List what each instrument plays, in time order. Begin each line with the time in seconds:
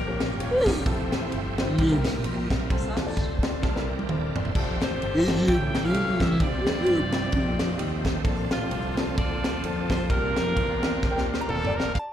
Already playing: fretless electric bass A#1, upright piano A#2, tonewheel organ F3 G3 A#3 G4 C#5, saxophone section D4 G4 A#4
0.07 upright piano A#3 C#4 F4 G4 A#4
0.20 snare, ride
0.40 fretless electric bass D#1, upright piano A#3 C#4 F4 G4 C#5, ride
0.66 fretless electric bass E1, kick, snare, ride
0.85 fretless electric bass F1, tonewheel organ F3 A3 C4 E4 G4, upright piano C4 E4 F4 G4 A4, kick, ride
1.12 fretless electric bass A1, snare, ride
1.22 upright piano C4 E4 F4 G4 C5
1.32 fretless electric bass G1, ride
1.58 upright piano C4 E4 F4 G4 C5, snare, ride
1.78 fretless electric bass C2, upright piano C3, tonewheel organ G3 A#3 C4 D4 A#4, kick, ride
1.84 tonewheel organ E4
1.92 upright piano A#3 C4 E4 G4 A#4
2.04 snare, ride
2.24 fretless electric bass A#1, upright piano C6, ride
2.50 fretless electric bass B1, upright piano E5, kick, snare, ride
2.70 fretless electric bass C2, upright piano C3 A3 C4 F4 A4 C5, tonewheel organ C4 F4 A4, kick, ride
2.97 fretless electric bass E2, tonewheel organ D5, snare, ride
3.06 upright piano A3 C4 F4 A4 D5
3.17 fretless electric bass D2, tonewheel organ A4 C5, kick, ride
3.43 upright piano A3 C4 F4 A4 D5 C6, tonewheel organ F4 A4, snare, ride
3.61 fretless electric bass C2, upright piano C3 A5, tonewheel organ E3 A#3 C4 D4 A4, kick, snare
3.75 upright piano C4 D4 E4 A4 A#4, snare
3.88 tonewheel organ G4 A#4, upright piano G5
3.99 high tom
4.08 fretless electric bass D#1, upright piano C4 D4 E4 A4 C5 E5, tonewheel organ A#4 D5, mid tom
4.35 fretless electric bass E1, tonewheel organ C5 E5, upright piano D5, floor tom
4.45 floor tom
4.55 fretless electric bass F1, tonewheel organ F3 A3 C4 D4 G4, upright piano C4 D4 F4 G4 A4, kick, crash
4.82 fretless electric bass A1, saxophone section G4 A4 C5, snare, ride
4.91 upright piano C4 D4 F4 G4 A4
5.01 fretless electric bass G1, ride
5.27 upright piano C4 D4 F4 G4 A4, snare, ride
5.47 fretless electric bass A1, upright piano A2, tonewheel organ E3 G3 A3 C#4 G4, saxophone section C#5 E5 G5, kick, ride
5.60 upright piano A3 C#4 E4 G4 A4
5.75 snare, ride
5.85 saxophone section C#5 F5
5.93 fretless electric bass C2, upright piano A3 C#4 E4 G4 A4, ride
6.20 fretless electric bass C#2, saxophone section E5, kick, snare, ride
6.39 fretless electric bass D2, upright piano D3 C4 D4 E4 F4 G4, tonewheel organ F3 C4 D4 G4 E5, saxophone section F4 G4 D5, kick, ride
6.67 fretless electric bass E2, snare, ride
6.76 upright piano C4 D4 E4 F4 G4
6.86 fretless electric bass G2, ride
7.12 upright piano C4 D4 E4 F4 G4, snare, ride
7.31 fretless electric bass F2, tonewheel organ F3 G3 C4 D#4 G4, kick, ride
7.36 tonewheel organ A3
7.46 upright piano A3 C4 D#4 F4 G4
7.59 snare, ride
7.78 fretless electric bass D#2, upright piano A3 C4 D#4 F4 G4, ride
8.05 kick, snare, ride
8.24 fretless electric bass A#1, upright piano A#2 A#3 C4 D4 F4 A4, tonewheel organ F3 C4 D4 A4, kick, ride
8.51 fretless electric bass A1, saxophone section A3 D4 F4, snare, ride
8.61 upright piano A#3 C4 D4 F4 G4
8.70 fretless electric bass C2, ride
8.97 upright piano A#3 C4 D4 F4 A4, snare, ride
9.17 fretless electric bass D2, saxophone section F4 A4 D5, kick, ride
9.31 upright piano A#3 C4 D4 F4 A4
9.44 snare, ride
9.63 fretless electric bass F2, upright piano A#3 C4 D4 F4 A4, ride
9.89 saxophone section C5, kick, snare, ride
10.10 fretless electric bass C2, upright piano C3 A#3 C4 D4 F4 G4, tonewheel organ A#3 C4 D4 F4 F#4, saxophone section D4 F4 A#4, kick, ride
10.17 tonewheel organ G4
10.37 fretless electric bass F2, snare, ride
10.47 upright piano A#3 C4 D4 F4 A4
10.56 fretless electric bass E2, kick, ride
10.83 upright piano A#3 C4 D4 F4 G4, snare, ride
11.02 fretless electric bass D2, kick, snare
11.15 upright piano A#3 C4 D4 F4 G4, snare
11.34 snare
11.48 fretless electric bass D#1, upright piano A#3 C4 D4 F4 A#4, trumpet A4, mid tom
11.65 floor tom
11.75 fretless electric bass E1, trumpet A#4
11.80 snare
11.95 fretless electric bass F1, upright piano A3 C4 F4 A4, trumpet F5, kick, crash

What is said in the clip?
Não sei. Não sabes? Essa pergunta é boa. Essa pergunta é boa?